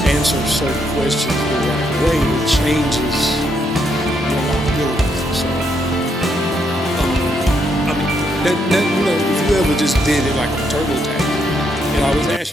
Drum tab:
CC |x---------------|----------------|----------------|----------------|
HH |----o---o---o---|o---o---o---o---|o---o---o---o---|o---o---o---o---|
SD |--------o-------|-----o--o-------|--------o-------|-----o--o-------|
BD |o------------oo-|o------------oo-|o------------oo-|o------------oo-|

CC |x---------------|
HH |----o---o---o---|
SD |--------o-------|
BD |o------------oo-|